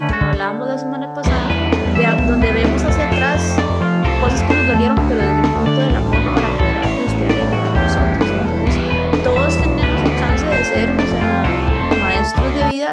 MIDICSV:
0, 0, Header, 1, 6, 480
1, 0, Start_track
1, 0, Tempo, 462963
1, 1312, Time_signature, 4, 2, 24, 8
1, 13184, End_track
2, 0, Start_track
2, 0, Title_t, "Clean electric guitar"
2, 0, Program_c, 0, 27
2, 0, Note_on_c, 0, 71, 74
2, 107, Note_off_c, 0, 71, 0
2, 107, Note_on_c, 0, 69, 82
2, 589, Note_off_c, 0, 69, 0
2, 1552, Note_on_c, 0, 71, 85
2, 2021, Note_off_c, 0, 71, 0
2, 2026, Note_on_c, 0, 76, 94
2, 2506, Note_off_c, 0, 76, 0
2, 2510, Note_on_c, 0, 71, 70
2, 2986, Note_off_c, 0, 71, 0
2, 2990, Note_on_c, 0, 69, 78
2, 3235, Note_off_c, 0, 69, 0
2, 3235, Note_on_c, 0, 72, 93
2, 3714, Note_off_c, 0, 72, 0
2, 3718, Note_on_c, 0, 74, 83
2, 3958, Note_off_c, 0, 74, 0
2, 3958, Note_on_c, 0, 65, 84
2, 4198, Note_off_c, 0, 65, 0
2, 4198, Note_on_c, 0, 69, 88
2, 4672, Note_on_c, 0, 72, 90
2, 4678, Note_off_c, 0, 69, 0
2, 4908, Note_on_c, 0, 69, 79
2, 4915, Note_off_c, 0, 72, 0
2, 5153, Note_off_c, 0, 69, 0
2, 5390, Note_on_c, 0, 69, 88
2, 5869, Note_on_c, 0, 74, 88
2, 5874, Note_off_c, 0, 69, 0
2, 6350, Note_off_c, 0, 74, 0
2, 6354, Note_on_c, 0, 71, 77
2, 6831, Note_off_c, 0, 71, 0
2, 6835, Note_on_c, 0, 69, 78
2, 7075, Note_off_c, 0, 69, 0
2, 7075, Note_on_c, 0, 73, 92
2, 7557, Note_off_c, 0, 73, 0
2, 7567, Note_on_c, 0, 74, 83
2, 7802, Note_on_c, 0, 66, 84
2, 7803, Note_off_c, 0, 74, 0
2, 8037, Note_off_c, 0, 66, 0
2, 8041, Note_on_c, 0, 67, 90
2, 8517, Note_off_c, 0, 67, 0
2, 8521, Note_on_c, 0, 71, 86
2, 8762, Note_off_c, 0, 71, 0
2, 8762, Note_on_c, 0, 69, 85
2, 9000, Note_off_c, 0, 69, 0
2, 9232, Note_on_c, 0, 71, 84
2, 9706, Note_on_c, 0, 76, 81
2, 9714, Note_off_c, 0, 71, 0
2, 10191, Note_off_c, 0, 76, 0
2, 10195, Note_on_c, 0, 71, 83
2, 10672, Note_on_c, 0, 69, 78
2, 10675, Note_off_c, 0, 71, 0
2, 10905, Note_on_c, 0, 72, 99
2, 10913, Note_off_c, 0, 69, 0
2, 11389, Note_off_c, 0, 72, 0
2, 11393, Note_on_c, 0, 74, 86
2, 11623, Note_on_c, 0, 65, 97
2, 11633, Note_off_c, 0, 74, 0
2, 11861, Note_off_c, 0, 65, 0
2, 11861, Note_on_c, 0, 69, 95
2, 12346, Note_off_c, 0, 69, 0
2, 12354, Note_on_c, 0, 72, 91
2, 12593, Note_off_c, 0, 72, 0
2, 12593, Note_on_c, 0, 69, 87
2, 12832, Note_off_c, 0, 69, 0
2, 13076, Note_on_c, 0, 69, 86
2, 13184, Note_off_c, 0, 69, 0
2, 13184, End_track
3, 0, Start_track
3, 0, Title_t, "Clean electric guitar"
3, 0, Program_c, 1, 27
3, 0, Note_on_c, 1, 50, 70
3, 0, Note_on_c, 1, 57, 63
3, 0, Note_on_c, 1, 61, 58
3, 133, Note_on_c, 1, 66, 67
3, 330, Note_off_c, 1, 57, 0
3, 331, Note_off_c, 1, 66, 0
3, 333, Note_off_c, 1, 61, 0
3, 2273, Note_off_c, 1, 50, 0
3, 13184, End_track
4, 0, Start_track
4, 0, Title_t, "Overdriven electric guitar"
4, 0, Program_c, 2, 29
4, 1285, Note_on_c, 2, 52, 95
4, 1301, Note_on_c, 2, 55, 101
4, 1313, Note_on_c, 2, 59, 109
4, 1327, Note_on_c, 2, 64, 113
4, 2481, Note_off_c, 2, 64, 0
4, 2487, Note_off_c, 2, 52, 0
4, 2493, Note_on_c, 2, 64, 85
4, 2495, Note_off_c, 2, 55, 0
4, 2501, Note_off_c, 2, 59, 0
4, 2515, Note_on_c, 2, 59, 94
4, 2526, Note_on_c, 2, 55, 80
4, 2536, Note_on_c, 2, 52, 74
4, 2722, Note_off_c, 2, 52, 0
4, 2730, Note_off_c, 2, 64, 0
4, 2735, Note_on_c, 2, 52, 79
4, 2737, Note_off_c, 2, 55, 0
4, 2741, Note_off_c, 2, 59, 0
4, 2749, Note_on_c, 2, 55, 87
4, 2762, Note_on_c, 2, 59, 75
4, 2770, Note_on_c, 2, 64, 96
4, 2960, Note_off_c, 2, 52, 0
4, 2964, Note_on_c, 2, 53, 94
4, 2978, Note_off_c, 2, 55, 0
4, 2983, Note_on_c, 2, 57, 92
4, 2985, Note_off_c, 2, 59, 0
4, 2988, Note_off_c, 2, 64, 0
4, 2998, Note_on_c, 2, 60, 84
4, 3007, Note_on_c, 2, 65, 100
4, 4164, Note_off_c, 2, 53, 0
4, 4177, Note_on_c, 2, 53, 84
4, 4184, Note_off_c, 2, 60, 0
4, 4188, Note_off_c, 2, 65, 0
4, 4190, Note_off_c, 2, 57, 0
4, 4194, Note_on_c, 2, 57, 86
4, 4207, Note_on_c, 2, 60, 96
4, 4221, Note_on_c, 2, 65, 93
4, 4413, Note_off_c, 2, 53, 0
4, 4413, Note_off_c, 2, 65, 0
4, 4425, Note_on_c, 2, 65, 100
4, 4427, Note_off_c, 2, 60, 0
4, 4438, Note_on_c, 2, 60, 98
4, 4449, Note_off_c, 2, 57, 0
4, 4453, Note_on_c, 2, 57, 85
4, 4470, Note_on_c, 2, 53, 78
4, 4897, Note_off_c, 2, 65, 0
4, 4904, Note_off_c, 2, 60, 0
4, 4920, Note_off_c, 2, 53, 0
4, 5147, Note_on_c, 2, 50, 101
4, 5155, Note_off_c, 2, 57, 0
4, 5159, Note_on_c, 2, 57, 107
4, 5175, Note_on_c, 2, 62, 98
4, 5186, Note_on_c, 2, 66, 103
4, 6339, Note_off_c, 2, 50, 0
4, 6345, Note_off_c, 2, 57, 0
4, 6347, Note_off_c, 2, 66, 0
4, 6359, Note_on_c, 2, 66, 93
4, 6364, Note_off_c, 2, 62, 0
4, 6368, Note_on_c, 2, 62, 81
4, 6380, Note_on_c, 2, 57, 89
4, 6398, Note_on_c, 2, 50, 81
4, 6579, Note_off_c, 2, 50, 0
4, 6585, Note_off_c, 2, 66, 0
4, 6592, Note_on_c, 2, 50, 75
4, 6595, Note_off_c, 2, 57, 0
4, 6608, Note_on_c, 2, 57, 84
4, 6621, Note_off_c, 2, 62, 0
4, 6625, Note_on_c, 2, 62, 85
4, 6633, Note_on_c, 2, 66, 100
4, 6821, Note_off_c, 2, 50, 0
4, 6829, Note_off_c, 2, 57, 0
4, 6833, Note_on_c, 2, 45, 93
4, 6842, Note_off_c, 2, 66, 0
4, 6842, Note_on_c, 2, 52, 106
4, 6854, Note_on_c, 2, 55, 100
4, 6863, Note_off_c, 2, 62, 0
4, 6867, Note_on_c, 2, 61, 107
4, 6873, Note_on_c, 2, 64, 105
4, 8016, Note_off_c, 2, 45, 0
4, 8029, Note_on_c, 2, 45, 92
4, 8039, Note_off_c, 2, 61, 0
4, 8042, Note_off_c, 2, 52, 0
4, 8046, Note_on_c, 2, 52, 84
4, 8050, Note_off_c, 2, 55, 0
4, 8054, Note_on_c, 2, 55, 87
4, 8056, Note_on_c, 2, 61, 85
4, 8067, Note_off_c, 2, 64, 0
4, 8071, Note_on_c, 2, 64, 95
4, 8259, Note_off_c, 2, 45, 0
4, 8260, Note_off_c, 2, 61, 0
4, 8260, Note_off_c, 2, 64, 0
4, 8264, Note_on_c, 2, 64, 92
4, 8272, Note_on_c, 2, 61, 80
4, 8284, Note_off_c, 2, 55, 0
4, 8288, Note_on_c, 2, 55, 77
4, 8293, Note_off_c, 2, 52, 0
4, 8297, Note_on_c, 2, 52, 80
4, 8305, Note_on_c, 2, 45, 72
4, 8741, Note_off_c, 2, 61, 0
4, 8757, Note_off_c, 2, 45, 0
4, 8976, Note_off_c, 2, 52, 0
4, 8980, Note_on_c, 2, 52, 104
4, 8991, Note_off_c, 2, 55, 0
4, 8995, Note_on_c, 2, 55, 104
4, 9007, Note_on_c, 2, 59, 104
4, 9015, Note_off_c, 2, 64, 0
4, 9019, Note_on_c, 2, 64, 103
4, 10164, Note_off_c, 2, 64, 0
4, 10173, Note_off_c, 2, 52, 0
4, 10177, Note_on_c, 2, 64, 98
4, 10181, Note_off_c, 2, 55, 0
4, 10181, Note_off_c, 2, 59, 0
4, 10193, Note_on_c, 2, 59, 91
4, 10209, Note_on_c, 2, 55, 86
4, 10215, Note_on_c, 2, 52, 79
4, 10406, Note_off_c, 2, 52, 0
4, 10412, Note_off_c, 2, 64, 0
4, 10419, Note_on_c, 2, 52, 83
4, 10420, Note_off_c, 2, 55, 0
4, 10420, Note_off_c, 2, 59, 0
4, 10433, Note_on_c, 2, 55, 86
4, 10444, Note_on_c, 2, 59, 80
4, 10457, Note_on_c, 2, 64, 81
4, 10653, Note_off_c, 2, 52, 0
4, 10659, Note_on_c, 2, 53, 91
4, 10660, Note_off_c, 2, 55, 0
4, 10665, Note_off_c, 2, 59, 0
4, 10672, Note_off_c, 2, 64, 0
4, 10677, Note_on_c, 2, 57, 101
4, 10686, Note_on_c, 2, 60, 105
4, 10705, Note_on_c, 2, 65, 92
4, 11839, Note_off_c, 2, 53, 0
4, 11851, Note_on_c, 2, 53, 78
4, 11864, Note_off_c, 2, 60, 0
4, 11867, Note_off_c, 2, 57, 0
4, 11871, Note_on_c, 2, 57, 81
4, 11873, Note_off_c, 2, 65, 0
4, 11883, Note_on_c, 2, 60, 91
4, 11893, Note_on_c, 2, 65, 90
4, 12074, Note_off_c, 2, 65, 0
4, 12086, Note_off_c, 2, 60, 0
4, 12087, Note_off_c, 2, 53, 0
4, 12087, Note_on_c, 2, 65, 95
4, 12098, Note_on_c, 2, 60, 81
4, 12110, Note_off_c, 2, 57, 0
4, 12114, Note_on_c, 2, 57, 83
4, 12128, Note_on_c, 2, 53, 81
4, 12564, Note_off_c, 2, 65, 0
4, 12570, Note_off_c, 2, 60, 0
4, 12585, Note_off_c, 2, 53, 0
4, 12800, Note_on_c, 2, 50, 96
4, 12809, Note_off_c, 2, 57, 0
4, 12813, Note_on_c, 2, 57, 111
4, 12828, Note_on_c, 2, 62, 111
4, 12841, Note_on_c, 2, 66, 113
4, 13184, Note_off_c, 2, 50, 0
4, 13184, Note_off_c, 2, 57, 0
4, 13184, Note_off_c, 2, 62, 0
4, 13184, Note_off_c, 2, 66, 0
4, 13184, End_track
5, 0, Start_track
5, 0, Title_t, "Picked electric bass"
5, 0, Program_c, 3, 34
5, 216, Note_on_c, 3, 50, 90
5, 323, Note_off_c, 3, 50, 0
5, 1308, Note_on_c, 3, 40, 101
5, 1411, Note_off_c, 3, 40, 0
5, 1551, Note_on_c, 3, 40, 90
5, 1858, Note_off_c, 3, 40, 0
5, 1918, Note_on_c, 3, 40, 91
5, 2018, Note_off_c, 3, 40, 0
5, 2035, Note_on_c, 3, 52, 96
5, 2238, Note_off_c, 3, 52, 0
5, 2266, Note_on_c, 3, 35, 93
5, 2626, Note_off_c, 3, 35, 0
5, 2626, Note_on_c, 3, 38, 90
5, 2936, Note_off_c, 3, 38, 0
5, 2993, Note_on_c, 3, 41, 78
5, 3096, Note_off_c, 3, 41, 0
5, 3227, Note_on_c, 3, 41, 104
5, 3332, Note_off_c, 3, 41, 0
5, 3468, Note_on_c, 3, 41, 92
5, 3777, Note_off_c, 3, 41, 0
5, 3830, Note_on_c, 3, 41, 102
5, 3935, Note_off_c, 3, 41, 0
5, 3945, Note_on_c, 3, 53, 96
5, 4154, Note_off_c, 3, 53, 0
5, 4196, Note_on_c, 3, 36, 102
5, 4550, Note_off_c, 3, 36, 0
5, 4550, Note_on_c, 3, 41, 87
5, 4858, Note_off_c, 3, 41, 0
5, 4910, Note_on_c, 3, 40, 77
5, 5015, Note_off_c, 3, 40, 0
5, 5158, Note_on_c, 3, 38, 106
5, 5259, Note_off_c, 3, 38, 0
5, 5395, Note_on_c, 3, 38, 87
5, 5702, Note_off_c, 3, 38, 0
5, 5758, Note_on_c, 3, 38, 106
5, 5860, Note_off_c, 3, 38, 0
5, 5875, Note_on_c, 3, 50, 103
5, 6080, Note_off_c, 3, 50, 0
5, 6123, Note_on_c, 3, 33, 94
5, 6489, Note_off_c, 3, 33, 0
5, 6489, Note_on_c, 3, 35, 98
5, 6790, Note_off_c, 3, 35, 0
5, 6840, Note_on_c, 3, 33, 80
5, 6941, Note_off_c, 3, 33, 0
5, 7093, Note_on_c, 3, 33, 106
5, 7188, Note_off_c, 3, 33, 0
5, 7329, Note_on_c, 3, 33, 92
5, 7630, Note_off_c, 3, 33, 0
5, 7686, Note_on_c, 3, 33, 96
5, 7785, Note_off_c, 3, 33, 0
5, 7808, Note_on_c, 3, 45, 90
5, 8008, Note_off_c, 3, 45, 0
5, 8037, Note_on_c, 3, 40, 103
5, 8401, Note_on_c, 3, 33, 96
5, 8417, Note_off_c, 3, 40, 0
5, 8502, Note_off_c, 3, 33, 0
5, 8529, Note_on_c, 3, 30, 90
5, 8740, Note_off_c, 3, 30, 0
5, 8759, Note_on_c, 3, 28, 76
5, 8975, Note_off_c, 3, 28, 0
5, 8994, Note_on_c, 3, 28, 99
5, 9097, Note_off_c, 3, 28, 0
5, 9245, Note_on_c, 3, 28, 91
5, 9547, Note_off_c, 3, 28, 0
5, 9599, Note_on_c, 3, 28, 100
5, 9700, Note_off_c, 3, 28, 0
5, 9707, Note_on_c, 3, 40, 95
5, 9915, Note_off_c, 3, 40, 0
5, 9950, Note_on_c, 3, 35, 89
5, 10314, Note_off_c, 3, 35, 0
5, 10314, Note_on_c, 3, 38, 96
5, 10620, Note_off_c, 3, 38, 0
5, 10675, Note_on_c, 3, 29, 73
5, 10777, Note_off_c, 3, 29, 0
5, 10909, Note_on_c, 3, 29, 105
5, 11013, Note_off_c, 3, 29, 0
5, 11145, Note_on_c, 3, 29, 97
5, 11454, Note_off_c, 3, 29, 0
5, 11516, Note_on_c, 3, 29, 108
5, 11617, Note_off_c, 3, 29, 0
5, 11635, Note_on_c, 3, 41, 100
5, 11837, Note_off_c, 3, 41, 0
5, 11869, Note_on_c, 3, 36, 95
5, 12230, Note_on_c, 3, 29, 97
5, 12245, Note_off_c, 3, 36, 0
5, 12536, Note_off_c, 3, 29, 0
5, 12590, Note_on_c, 3, 37, 82
5, 12692, Note_off_c, 3, 37, 0
5, 12837, Note_on_c, 3, 38, 109
5, 12936, Note_off_c, 3, 38, 0
5, 13071, Note_on_c, 3, 38, 98
5, 13184, Note_off_c, 3, 38, 0
5, 13184, End_track
6, 0, Start_track
6, 0, Title_t, "Drums"
6, 87, Note_on_c, 9, 42, 60
6, 95, Note_on_c, 9, 36, 80
6, 191, Note_off_c, 9, 42, 0
6, 199, Note_off_c, 9, 36, 0
6, 217, Note_on_c, 9, 36, 74
6, 320, Note_off_c, 9, 36, 0
6, 337, Note_on_c, 9, 49, 76
6, 338, Note_on_c, 9, 36, 86
6, 441, Note_off_c, 9, 36, 0
6, 441, Note_off_c, 9, 49, 0
6, 1302, Note_on_c, 9, 49, 109
6, 1305, Note_on_c, 9, 36, 119
6, 1406, Note_off_c, 9, 49, 0
6, 1409, Note_off_c, 9, 36, 0
6, 1787, Note_on_c, 9, 46, 67
6, 1788, Note_on_c, 9, 38, 122
6, 1891, Note_off_c, 9, 46, 0
6, 1892, Note_off_c, 9, 38, 0
6, 2147, Note_on_c, 9, 38, 27
6, 2251, Note_off_c, 9, 38, 0
6, 2259, Note_on_c, 9, 46, 63
6, 2266, Note_on_c, 9, 36, 78
6, 2363, Note_off_c, 9, 46, 0
6, 2370, Note_off_c, 9, 36, 0
6, 2506, Note_on_c, 9, 36, 87
6, 2609, Note_off_c, 9, 36, 0
6, 2741, Note_on_c, 9, 46, 72
6, 2742, Note_on_c, 9, 38, 118
6, 2845, Note_off_c, 9, 46, 0
6, 2846, Note_off_c, 9, 38, 0
6, 2990, Note_on_c, 9, 36, 106
6, 3093, Note_off_c, 9, 36, 0
6, 3230, Note_on_c, 9, 46, 65
6, 3334, Note_off_c, 9, 46, 0
6, 3711, Note_on_c, 9, 46, 69
6, 3712, Note_on_c, 9, 38, 115
6, 3814, Note_off_c, 9, 46, 0
6, 3816, Note_off_c, 9, 38, 0
6, 4193, Note_on_c, 9, 36, 84
6, 4193, Note_on_c, 9, 46, 57
6, 4296, Note_off_c, 9, 36, 0
6, 4296, Note_off_c, 9, 46, 0
6, 4433, Note_on_c, 9, 36, 86
6, 4537, Note_off_c, 9, 36, 0
6, 4668, Note_on_c, 9, 46, 61
6, 4669, Note_on_c, 9, 38, 117
6, 4771, Note_off_c, 9, 46, 0
6, 4772, Note_off_c, 9, 38, 0
6, 5154, Note_on_c, 9, 36, 112
6, 5158, Note_on_c, 9, 46, 62
6, 5257, Note_off_c, 9, 36, 0
6, 5262, Note_off_c, 9, 46, 0
6, 5637, Note_on_c, 9, 46, 65
6, 5638, Note_on_c, 9, 38, 114
6, 5741, Note_off_c, 9, 46, 0
6, 5742, Note_off_c, 9, 38, 0
6, 5999, Note_on_c, 9, 38, 27
6, 6103, Note_off_c, 9, 38, 0
6, 6118, Note_on_c, 9, 36, 85
6, 6120, Note_on_c, 9, 46, 64
6, 6222, Note_off_c, 9, 36, 0
6, 6224, Note_off_c, 9, 46, 0
6, 6357, Note_on_c, 9, 36, 82
6, 6461, Note_off_c, 9, 36, 0
6, 6602, Note_on_c, 9, 46, 66
6, 6603, Note_on_c, 9, 38, 117
6, 6705, Note_off_c, 9, 46, 0
6, 6706, Note_off_c, 9, 38, 0
6, 6839, Note_on_c, 9, 36, 105
6, 6943, Note_off_c, 9, 36, 0
6, 7082, Note_on_c, 9, 46, 68
6, 7186, Note_off_c, 9, 46, 0
6, 7562, Note_on_c, 9, 46, 67
6, 7563, Note_on_c, 9, 38, 111
6, 7666, Note_off_c, 9, 46, 0
6, 7667, Note_off_c, 9, 38, 0
6, 7921, Note_on_c, 9, 38, 32
6, 8025, Note_off_c, 9, 38, 0
6, 8036, Note_on_c, 9, 36, 82
6, 8039, Note_on_c, 9, 46, 64
6, 8140, Note_off_c, 9, 36, 0
6, 8143, Note_off_c, 9, 46, 0
6, 8276, Note_on_c, 9, 36, 74
6, 8379, Note_off_c, 9, 36, 0
6, 8511, Note_on_c, 9, 46, 65
6, 8512, Note_on_c, 9, 38, 115
6, 8615, Note_off_c, 9, 46, 0
6, 8616, Note_off_c, 9, 38, 0
6, 8987, Note_on_c, 9, 49, 105
6, 8991, Note_on_c, 9, 36, 108
6, 9090, Note_off_c, 9, 49, 0
6, 9095, Note_off_c, 9, 36, 0
6, 9468, Note_on_c, 9, 46, 63
6, 9470, Note_on_c, 9, 38, 112
6, 9572, Note_off_c, 9, 46, 0
6, 9573, Note_off_c, 9, 38, 0
6, 9835, Note_on_c, 9, 38, 29
6, 9939, Note_off_c, 9, 38, 0
6, 9950, Note_on_c, 9, 36, 82
6, 9950, Note_on_c, 9, 46, 55
6, 10053, Note_off_c, 9, 36, 0
6, 10054, Note_off_c, 9, 46, 0
6, 10189, Note_on_c, 9, 36, 82
6, 10293, Note_off_c, 9, 36, 0
6, 10428, Note_on_c, 9, 46, 63
6, 10429, Note_on_c, 9, 38, 112
6, 10532, Note_off_c, 9, 46, 0
6, 10533, Note_off_c, 9, 38, 0
6, 10671, Note_on_c, 9, 36, 99
6, 10774, Note_off_c, 9, 36, 0
6, 10914, Note_on_c, 9, 46, 72
6, 11017, Note_off_c, 9, 46, 0
6, 11391, Note_on_c, 9, 46, 72
6, 11392, Note_on_c, 9, 38, 112
6, 11495, Note_off_c, 9, 46, 0
6, 11496, Note_off_c, 9, 38, 0
6, 11867, Note_on_c, 9, 46, 61
6, 11870, Note_on_c, 9, 36, 77
6, 11970, Note_off_c, 9, 46, 0
6, 11973, Note_off_c, 9, 36, 0
6, 12110, Note_on_c, 9, 36, 84
6, 12214, Note_off_c, 9, 36, 0
6, 12349, Note_on_c, 9, 46, 65
6, 12350, Note_on_c, 9, 38, 118
6, 12453, Note_off_c, 9, 46, 0
6, 12454, Note_off_c, 9, 38, 0
6, 12830, Note_on_c, 9, 36, 118
6, 12830, Note_on_c, 9, 46, 66
6, 12934, Note_off_c, 9, 36, 0
6, 12934, Note_off_c, 9, 46, 0
6, 13184, End_track
0, 0, End_of_file